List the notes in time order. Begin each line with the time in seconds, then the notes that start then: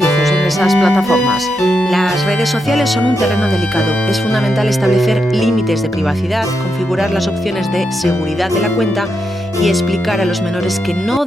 0.00 D4 G4 B4 D5
0.04 D3
0.55 G3 F#5
1.06 B3 B5
1.58 F#3 A5
2.08 D4 A4 C5
2.12 D3 G5
2.65 A2 F#5
3.16 D4 G4 B4
3.20 G2 G5
3.76 A2
4.30 C3
4.84 B2
5.38 A2
5.93 F#2
6.42 E4 G4 C5
6.47 C3
6.99 F2 E5
7.51 C2 A5
8.02 F2 G5
8.50 F4 A4 C5
8.54 A2 F5
8.81 D5
9.05 G2 E5
9.53 F4 A4 C5
9.57 F2 F5
10.09 A2 G5
10.36 E5
10.60 G2 F5
11.11 A2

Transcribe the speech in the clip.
hijos en esas plataformas? Las redes sociales son un terreno delicado. Es fundamental establecer límites de privacidad, configurar las opciones de seguridad de la cuenta y explicar a los menores que no